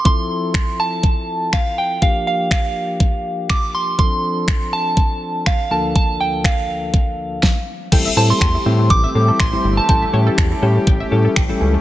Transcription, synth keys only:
\new Staff \with { instrumentName = "Synth keys" } { \time 4/4 \key a \phrygian \tempo 4 = 122 <f c' e' a'>1 | <f bes d' g'>1 | <f c' d' a'>2.~ <f c' d' a'>8 <d, f bes d' a'>8~ | <d, f bes d' a'>2. r4 |
<g c' e' a'>16 r16 <g c' e' a'>8. r16 <g c' e' a'>8. r16 <g c' e' a'>8 r16 <g c' e' c''>8 r16 | <g cis' e' a'>16 r16 <g cis' e' g'>8. r16 <g cis' e' g'>8. r16 <g cis' e' a'>8 r16 <g cis' e' a'>8 r16 | }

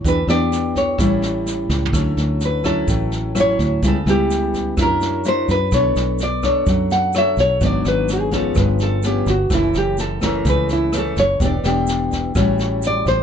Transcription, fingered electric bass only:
\new Staff \with { instrumentName = "Fingered electric bass" } { \clef bass \time 4/4 \key d \major \tempo 4 = 127 e,8 e,4. a,,4. cis,8 | d,8 d,4. a,,4. d,8 | cis,8 cis,4. fis,4. fis,8 | b,,8 b,,4. fis,4. b,,8 |
gis,,8 gis,,4. g,,4. g,,8 | fis,,8 fis,,4. cis,4. fis,,8 | e,,8 e,,4. a,,4. a,,8 | }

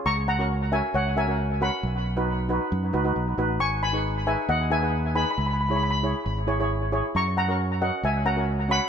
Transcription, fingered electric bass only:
\new Staff \with { instrumentName = "Fingered electric bass" } { \clef bass \time 4/4 \key fis \dorian \tempo 4 = 135 cis,2 cis,2 | b,,2 fis,8 cis,8 b,,8 a,,8 | gis,,2 dis,2 | cis,2 gis,,2 |
fis,2 cis,2 | }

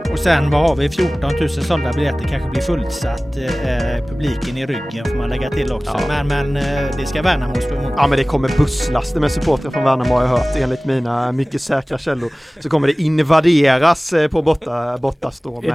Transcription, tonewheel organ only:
\new Staff \with { instrumentName = "Tonewheel organ" } { \time 4/4 \key gis \minor \tempo 4 = 96 <ais dis' g' ais'>8. <ais dis' g' ais'>16 r8 <ais dis' g' ais'>16 r16 <ais dis' g' ais'>16 r8 <ais dis' g' ais'>8. <ais dis' g' ais'>8 | <ais cis' e' ais'>8. <ais cis' e' ais'>16 r8 <ais cis' e' ais'>16 r16 <ais cis' e' ais'>16 r8 <ais cis' e' ais'>16 r8 <ais cis' e' ais'>16 r16 | <ais cis' fis' gis'>8. <ais cis' fis' gis'>16 r8 <ais cis' fis' gis'>16 r16 <ais cis' fis' gis'>16 r8 <ais cis' fis' gis'>8. <ais cis' fis' gis'>8 | <b dis' fis' gis'>8. <b dis' fis' gis'>16 r8 <b dis' fis' gis'>16 r16 <b dis' fis' gis'>16 r8 <b dis' fis' gis'>16 r8 <b dis' fis' gis'>16 r16 |
<b dis' fis' gis'>16 r16 <b dis' fis' gis'>8 r2. | }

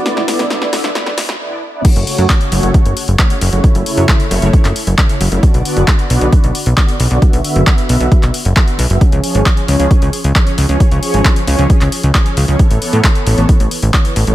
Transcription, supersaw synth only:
\new Staff \with { instrumentName = "Supersaw synth" } { \time 4/4 \key fis \minor \tempo 4 = 134 <d b e' d''>8 <d b e' d''>8 <d b e' d''>8 <d b e' d''>8 <d b e' d''>8 r8 <d b e' d''>8 r16 <d b e' d''>16 | <cis a fis' cis''>8 <cis a fis' cis''>8 <cis a fis' cis''>8 <cis a fis' cis''>8 <cis a fis' cis''>8 r8 <cis a fis' cis''>8 r16 <cis a fis' cis''>16 | <cis a e' cis''>8 <cis a e' cis''>8 <cis a e' cis''>8 <cis a e' cis''>8 <cis a e' cis''>8 r8 <cis a e' cis''>8 r16 <cis a e' cis''>16 | <d b fis' d''>8 <d b fis' d''>8 <d b fis' d''>8 <d b fis' d''>8 <d b fis' d''>8 r8 <d b fis' d''>8 r16 <d b fis' d''>16 |
<d b fis' e''>8 <d b fis' e''>8 <d b fis' e''>8 <d b fis' e''>8 <d b fis' e''>8 r8 <d b fis' e''>8 r16 <d b fis' e''>16 | <eis cis' gis' cis''>8 <eis cis' gis' cis''>8 <eis cis' gis' cis''>8 <eis cis' gis' cis''>8 <eis cis' gis' cis''>8 r8 <eis cis' gis' cis''>8 r16 <eis cis' gis' cis''>16 | <eis cis' gis' cis''>8 <eis cis' gis' cis''>8 <eis cis' gis' cis''>8 <eis cis' gis' cis''>8 <eis cis' gis' cis''>8 r8 <eis cis' gis' cis''>8 r16 <eis cis' gis' cis''>16 | <e b a' cis''>8 <e b a' cis''>8 <e b a' cis''>8 <e b a' cis''>8 <e b a' cis''>8 r8 <e b a' cis''>8 r16 <e b a' cis''>16 | }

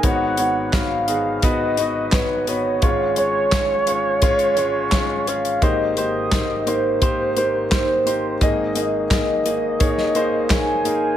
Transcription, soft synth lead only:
\new Staff \with { instrumentName = "Soft synth lead" } { \time 4/4 \key aes \major \tempo 4 = 86 fis''4 f''4 dis''4 b'8 cis''8~ | cis''8 des''2. f''8 | ees''8 ees''4 c''4. c''4 | ees''4 ees''2 aes''4 | }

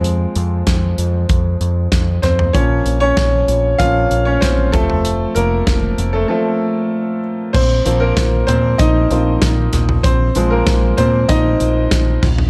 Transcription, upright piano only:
<<
  \new Staff \with { instrumentName = "Upright piano" } { \time 4/4 \key bes \minor \tempo 4 = 96 r2. r8 <c' c''>8 | des''8. <des' des''>4~ <des' des''>16 <f' f''>8. <des' des''>16 <c' c''>8 a'8~ | a'8 <bes bes'>4~ <bes bes'>16 <a a'>16 a'4. r8 | <c' c''>8. <bes bes'>8. <c' c''>8 <ees' ees''>4. r8 |
<c' c''>8. <bes bes'>8. <c' c''>8 <ees' ees''>4. r8 | }
  \new Staff \with { instrumentName = "Upright piano" } { \time 4/4 \key bes \minor <f aes c'>4 r2. | <f bes des'>8 r4. <f bes des'>8 r4 <f a c'>8 | r2 <f a c'>8 r4. | r8 <f bes c'>4. r8 <f bes c'>8 r4 |
r8 <f aes c'>8 r2. | }
>>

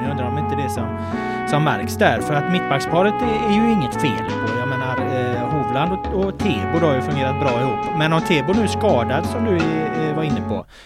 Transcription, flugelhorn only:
\new Staff \with { instrumentName = "Flugelhorn" } { \time 6/8 \key fis \minor \tempo 4. = 57 gis'4 e'8 fis'4 r8 | fis'4 gis'4. a'8 | b'4 fis'8 gis'4 r8 | fis'4 gis'4. a'8 |
gis'4 e'8 fis'4 r8 | }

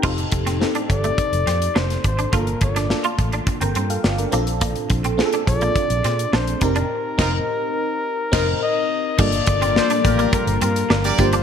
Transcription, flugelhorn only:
\new Staff \with { instrumentName = "Flugelhorn" } { \time 4/4 \key f \mixolydian \tempo 4 = 105 r4. d''4. c''8 c''8 | bes'8 d''4 r2 r8 | r4. d''4. c''8 bes'8~ | bes'2. ees''4 |
d''2 bes'8 bes'4 c''8 | }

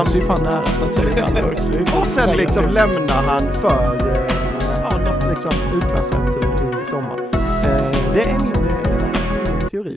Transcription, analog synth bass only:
\new Staff \with { instrumentName = "Analog synth bass" } { \clef bass \time 4/4 \key e \major \tempo 4 = 99 e,,4 e,,8 e,,8 e,,8 e,,8 e,,8 e,,8 | fis,,4 fis,,8 fis,,8 fis,,8 fis,,8 fis,,8 fis,,8 | fis,,4 fis,,8 fis,,8 fis,,8 fis,,8 r4 | e,,4 e,,8 e,,8 e,,8 e,,8 e,,8 e,,8 | }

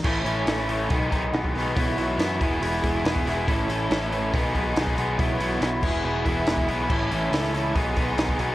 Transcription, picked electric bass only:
\new Staff \with { instrumentName = "Picked electric bass" } { \clef bass \time 4/4 \key a \lydian \tempo 4 = 140 a,,8 a,,8 a,,4 b,,8 b,,8 b,,8 b,,8 | b,,8 b,,8 fis,8 e,,8 e,,8 e,,8 e,,8 e,,8 | a,,8 a,,8 a,,4 b,,8 b,,8 b,,8 b,,8 | b,,8 b,,8 b,,8 e,,8 e,,8 e,,8 e,,8 b,,8 |
a,,8 a,,8 cis,4 b,,8 b,,8 b,,8 b,,8 | }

